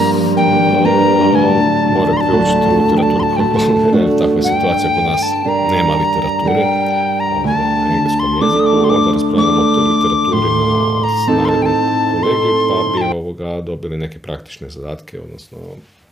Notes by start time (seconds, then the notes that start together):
Already playing: G2 F3 G3 A#3 D4 A#4 A#5
0.37 D4 G5
0.85 G3 D4 A#4 A#5
1.31 D2 A2 F#3
1.35 A5
2.13 A#5 C6
2.21 A5
2.32 A3 D4 F#4
2.98 G5
3.03 A5
3.20 A5 C6
3.37 A3 G5 A5
3.93 A3 D4 F#4
4.43 G2 G5
5.23 A5
5.45 G3 D4 A#4 A#5
6.45 G3 D4 A#4 G5
7.20 A#5
7.44 D2 A5
8.19 C6
8.41 A3 D4 A4 D6
8.60 D#6
8.66 D6
8.84 C6
8.90 D6
9.36 A3 D4 A4 D6
10.32 A2 C6
11.04 A#5
11.27 C4 D#4 A4 A5
11.45 A5 C6
11.62 G5 A5
12.23 C4 D#4 A4 C6
12.97 A5
13.01 G5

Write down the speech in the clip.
Uh, moraju priučiti literaturu kako jer takva je situacija kod nas nema literature ovoga na engleskom jeziku, onda raspravljamo o toj literaturi na narednom ko- kolegiju, pa bi ovoga dobili neke praktične zadatke, odnosno